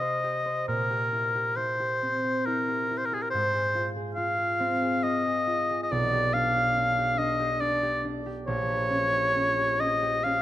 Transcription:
0.00 0.72 C3 soft
0.00 0.22 G4 soft
0.00 0.45 C5 soft
0.00 0.68 D#5 medium
0.24 0.89 G4 soft
0.46 4.36 C5 soft
0.68 3.36 A#2 soft
0.68 1.57 A#4 medium
0.90 1.34 G4 soft
1.13 1.56 E4 soft
1.35 1.78 G4 soft
1.56 2.46 E4 soft
1.56 2.47 C5 medium
1.80 2.23 G4 soft
2.02 4.59 C4 soft
2.24 2.67 G4 soft
2.45 2.89 E4 soft
2.45 2.99 A#4 medium
2.69 3.11 G4 soft
2.91 3.37 E4 soft
2.97 3.07 C5 medium
3.05 3.16 A#4 medium
3.12 3.36 G4 soft
3.12 3.23 G#4 medium
3.22 3.30 A#4 medium
3.30 5.94 G#2 soft
3.30 3.89 C5 medium
3.54 3.95 G#4 soft
3.75 4.16 F4 soft
3.96 4.37 G#4 soft
4.15 5.02 F4 soft
4.15 5.05 F5 medium
4.38 4.81 G#4 soft
4.60 5.94 C4 soft
4.82 5.24 G#4 soft
5.03 5.46 F4 soft
5.03 5.83 D#5 medium
5.26 5.69 G#4 soft
5.47 8.51 F4 soft
5.70 5.94 G#4 soft
5.83 5.93 D#5 medium
5.91 8.52 B1 medium
5.91 6.35 D5 medium
6.13 6.55 G4 soft
6.34 6.76 D4 soft
6.34 7.20 F5 medium
6.56 6.97 G4 soft
6.77 7.17 D4 soft
6.98 7.38 G4 soft
7.18 7.60 D4 soft
7.18 7.62 D#5 medium
7.40 7.81 G4 soft
7.60 8.03 D4 soft
7.60 8.04 D5 medium
7.83 8.25 G4 soft
8.04 8.52 D4 soft
8.26 8.68 G4 soft
8.47 10.42 A#1 medium
8.47 9.82 C#5 medium
8.69 9.12 G4 soft
8.90 9.34 C#4 soft
9.13 9.56 G4 soft
9.35 9.79 C#4 soft
9.58 10.01 G4 soft
9.80 10.24 C#4 soft
9.80 10.25 D#5 medium
10.02 10.42 G4 soft
10.24 10.42 C#4 soft
10.24 10.42 F5 medium

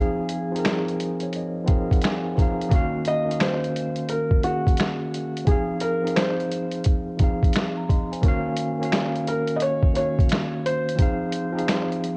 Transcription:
0.00 0.46 F3 loud
0.00 0.47 C4 medium
0.00 0.48 D#4 medium
0.00 0.49 G#4 medium
0.00 2.33 G#4 medium
0.00 0.49 F5 loud
0.29 closed hi-hat medium
0.52 1.61 F3 medium
0.52 1.62 C4 medium
0.52 1.63 D#4 medium
0.56 1.63 G#4 medium
0.56 1.64 A#4 medium
0.56 closed hi-hat soft
0.65 finger snap medium
0.65 snare loud
0.65 closed hi-hat medium
0.88 closed hi-hat soft
1.00 1.20 C5 medium
1.00 closed hi-hat medium
1.20 1.33 C#5 medium
1.20 closed hi-hat soft
1.33 1.67 D#5 medium
1.33 closed hi-hat medium
1.64 2.31 F3 medium
1.64 2.32 C4 medium
1.64 2.33 D#4 medium
1.64 1.89 F5 medium
1.64 kick medium
1.64 closed hi-hat medium
1.69 2.34 G#4 medium
1.69 2.35 A#4 medium
1.91 2.02 F#5 medium
1.91 kick medium
1.91 closed hi-hat soft
2.01 2.35 G#5 medium
2.01 finger snap medium
2.01 snare loud
2.01 closed hi-hat medium
2.35 2.69 F3 medium
2.35 2.70 C4 medium
2.35 2.70 D#4 medium
2.35 2.70 A#5 medium
2.35 kick medium
2.35 closed hi-hat medium
2.40 2.71 G#4 medium
2.40 2.72 F5 medium
2.61 closed hi-hat soft
2.69 3.22 D#3 loud
2.69 3.23 A#3 loud
2.69 3.24 C#4 loud
2.69 kick loud
2.69 closed hi-hat medium
2.74 3.24 F#4 loud
2.74 3.25 F5 loud
3.05 3.42 D#5 loud
3.05 closed hi-hat medium
3.25 4.36 D#3 medium
3.25 4.36 A#3 medium
3.25 4.37 C#4 medium
3.30 4.38 F#4 medium
3.30 4.39 F5 medium
3.30 closed hi-hat soft
3.40 4.12 C5 medium
3.40 finger snap medium
3.40 snare loud
3.40 closed hi-hat medium
3.64 closed hi-hat soft
3.76 closed hi-hat medium
3.96 closed hi-hat soft
4.09 4.45 A#4 medium
4.09 closed hi-hat medium
4.31 kick medium
4.40 5.40 D#3 medium
4.40 5.41 A#3 medium
4.40 5.42 C#4 medium
4.40 5.50 F#4 medium
4.40 closed hi-hat medium
4.45 5.42 F#4 medium
4.45 5.43 G#4 medium
4.67 kick medium
4.67 closed hi-hat soft
4.77 finger snap medium
4.77 snare loud
4.77 closed hi-hat medium
5.14 closed hi-hat medium
5.37 closed hi-hat soft
5.45 5.98 F3 medium
5.45 5.99 C4 medium
5.45 5.99 D#4 medium
5.45 5.82 G#4 medium
5.45 kick loud
5.45 closed hi-hat medium
5.50 6.00 G#4 medium
5.50 6.01 F5 loud
5.80 6.17 A#4 medium
5.80 closed hi-hat medium
6.01 7.11 F3 medium
6.01 7.12 C4 medium
6.01 7.13 D#4 medium
6.06 7.14 G#4 medium
6.06 7.15 F5 medium
6.06 closed hi-hat soft
6.16 6.81 C5 medium
6.16 finger snap medium
6.16 snare loud
6.16 closed hi-hat medium
6.40 closed hi-hat soft
6.51 closed hi-hat medium
6.71 closed hi-hat soft
6.84 kick medium
6.84 closed hi-hat medium
7.17 7.84 F3 medium
7.17 7.84 C4 medium
7.17 7.85 D#4 medium
7.17 kick medium
7.17 closed hi-hat medium
7.22 7.86 G#4 medium
7.22 7.56 F5 medium
7.43 kick medium
7.43 closed hi-hat soft
7.53 finger snap medium
7.53 snare loud
7.53 closed hi-hat medium
7.77 7.88 A#5 medium
7.89 8.11 D#5 medium
7.89 8.10 C6 medium
7.89 kick medium
7.89 closed hi-hat medium
8.12 8.45 C5 soft
8.12 8.44 G#5 medium
8.12 closed hi-hat soft
8.21 8.74 D#3 loud
8.21 8.75 A#3 loud
8.21 8.76 C#4 loud
8.21 kick loud
8.21 closed hi-hat medium
8.26 8.76 F#4 loud
8.26 8.77 F5 loud
8.57 closed hi-hat medium
8.78 9.88 D#3 medium
8.78 9.89 A#3 medium
8.78 9.90 C#4 medium
8.83 9.91 F#4 medium
8.83 9.91 F5 medium
8.83 closed hi-hat soft
8.92 finger snap medium
8.92 snare loud
8.92 closed hi-hat medium
9.16 closed hi-hat soft
9.27 9.55 A#4 medium
9.27 closed hi-hat medium
9.48 closed hi-hat soft
9.56 9.61 D#5 medium
9.56 closed hi-hat medium
9.62 9.94 C#5 loud
9.83 kick medium
9.93 10.92 D#3 medium
9.93 10.93 A#3 medium
9.93 10.94 C#4 medium
9.93 10.67 C#5 medium
9.93 closed hi-hat medium
9.98 10.95 F#4 medium
9.98 10.96 F5 medium
10.19 kick medium
10.19 closed hi-hat soft
10.29 finger snap medium
10.29 snare loud
10.29 closed hi-hat medium
10.66 12.16 C5 loud
10.66 closed hi-hat medium
10.89 closed hi-hat medium
10.96 11.49 F3 loud
10.96 11.50 C4 loud
10.96 11.51 D#4 medium
10.96 kick loud
10.96 closed hi-hat medium
11.01 11.52 G#4 medium
11.01 11.52 F5 loud
11.32 closed hi-hat medium
11.52 12.16 F3 medium
11.52 12.16 C4 medium
11.52 12.16 D#4 medium
11.57 12.16 G#4 medium
11.57 12.16 F5 medium
11.57 closed hi-hat soft
11.68 finger snap medium
11.68 snare medium
11.68 closed hi-hat medium
11.92 closed hi-hat soft
12.04 closed hi-hat medium

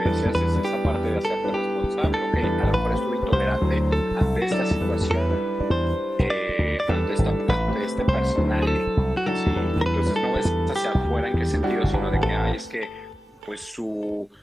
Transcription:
0.00 0.34 A4 medium
0.05 0.20 E2 loud
0.05 0.43 G3 medium
0.05 0.43 B3 medium
0.05 0.43 D4 medium
0.05 0.43 E4 medium
0.05 0.43 B4 medium
0.25 0.32 D#2 medium
0.35 0.57 E2 loud
0.35 0.65 B4 loud
0.55 1.20 G3 medium
0.55 1.20 B3 medium
0.55 1.20 D4 medium
0.55 1.20 E4 medium
0.55 1.20 B4 medium
0.65 1.26 G4 loud
0.84 0.94 D2 medium
0.94 1.16 E2 medium
1.25 1.55 A4 medium
1.43 1.84 G3 medium
1.43 1.84 B3 medium
1.43 1.84 D4 medium
1.43 1.84 E4 medium
1.43 1.85 B4 medium
1.54 2.39 G4 medium
1.83 muted slap bass stroke medium
2.03 2.11 D2 medium
2.03 2.35 G3 medium
2.03 2.36 B3 medium
2.03 2.36 D4 medium
2.03 2.36 E4 medium
2.03 2.36 B4 medium
2.14 2.74 A4 medium
2.33 2.40 D2 medium
2.42 2.57 E2 medium
2.42 2.72 G3 medium
2.42 2.72 B3 medium
2.42 2.72 D4 medium
2.42 2.73 E4 medium
2.42 2.73 B4 loud
2.63 2.70 G#1 medium
2.72 2.94 A1 loud
2.72 3.33 B4 loud
2.92 3.12 A3 medium
2.92 3.12 C4 medium
2.92 3.13 G4 medium
2.92 3.13 B4 medium
3.22 3.61 A3 medium
3.22 3.61 C4 medium
3.22 3.62 G4 medium
3.22 3.62 B4 medium
3.22 muted slap bass stroke soft
3.32 3.54 C2 medium
3.32 3.94 C5 medium
3.61 3.98 D2 loud
3.61 4.37 F#3 medium
3.61 4.37 D4 medium
3.61 4.37 E4 medium
3.61 4.37 C5 medium
3.92 4.41 A4 loud
4.11 muted slap bass stroke soft
4.21 4.36 C2 loud
4.42 4.52 F#4 medium
4.50 4.76 F#3 medium
4.50 4.76 D4 medium
4.50 4.76 E4 medium
4.50 5.12 A4 loud
4.50 4.76 D5 loud
4.71 4.78 D2 medium
4.80 4.95 E2 loud
4.80 5.18 G3 medium
4.80 5.18 D4 medium
4.80 5.18 E4 medium
4.80 5.19 B4 medium
5.00 5.08 D#2 medium
5.10 5.32 E2 loud
5.10 5.71 B4 loud
5.30 5.50 G3 medium
5.30 5.50 D4 medium
5.30 5.50 E4 medium
5.30 5.51 B4 medium
5.59 6.49 G3 medium
5.59 6.49 D4 medium
5.59 6.50 E4 medium
5.59 6.50 D5 medium
5.59 muted slap bass stroke medium
5.70 5.92 E2 medium
5.70 6.30 C5 medium
6.19 6.26 B1 loud
6.30 6.79 D5 loud
6.49 muted slap bass stroke soft
6.59 6.73 D2 medium
6.80 6.89 D5 loud
6.88 7.03 E2 loud
6.88 7.13 G3 medium
6.88 7.13 D4 medium
6.88 7.14 E4 medium
6.88 7.50 A4 loud
6.88 7.14 B4 loud
7.18 7.33 G#1 medium
7.18 7.48 G3 medium
7.18 7.48 D4 medium
7.18 7.48 E4 medium
7.18 7.48 B4 medium
7.48 7.70 A1 loud
7.48 8.08 B4 loud
7.68 7.88 A3 medium
7.68 7.88 C4 medium
7.68 7.88 G4 medium
7.68 7.88 B4 medium
7.98 8.37 A3 medium
7.98 8.37 C4 medium
7.98 8.37 G4 medium
7.98 8.37 B4 medium
7.98 muted slap bass stroke soft
8.07 8.29 C2 medium
8.07 8.64 C5 medium
8.37 8.74 D2 loud
8.37 9.12 F#3 medium
8.37 9.12 D4 medium
8.37 9.13 E4 medium
8.37 8.46 B4 medium
8.45 9.16 C5 medium
8.62 8.67 G#4 medium
8.67 9.17 A4 loud
8.87 muted slap bass stroke soft
8.97 9.11 C2 medium
9.17 9.26 F#4 medium
9.26 9.51 F#3 medium
9.26 9.51 D4 medium
9.26 9.51 E4 medium
9.26 9.52 F#4 loud
9.26 9.83 A4 medium
9.46 9.53 D2 medium
9.56 9.70 E2 loud
9.56 9.93 G3 medium
9.56 9.94 D4 medium
9.56 9.94 E4 medium
9.56 9.94 B4 medium
9.76 9.83 D#2 medium
9.81 9.86 A#4 medium
9.86 10.08 E2 loud
9.86 10.16 B4 loud
10.05 10.25 G3 medium
10.05 10.26 D4 medium
10.05 10.26 E4 medium
10.05 10.26 B4 medium
10.16 10.75 A4 loud
10.35 11.25 G3 medium
10.35 11.25 D4 medium
10.35 11.25 E4 medium
10.35 11.25 B4 medium
10.35 muted slap bass stroke soft
10.45 10.67 E2 medium
10.76 11.90 G4 medium
10.94 11.02 B1 medium
11.04 11.19 D2 medium
11.34 11.48 E2 medium
11.53 11.61 D2 medium
11.63 11.88 G3 loud
11.63 11.88 D4 medium
11.63 11.88 E4 medium
11.63 11.89 F#4 loud
11.83 11.91 F#1 medium
11.93 12.08 G1 medium
11.93 12.23 G3 medium
11.93 12.23 D4 medium
11.93 12.23 E4 medium
11.93 12.22 B4 loud
12.13 12.20 G#1 medium
12.23 12.50 A1 loud
12.23 12.51 A3 medium
12.23 12.51 C4 medium
12.23 12.51 G4 medium
12.23 12.51 A4 medium
12.23 12.51 B4 medium

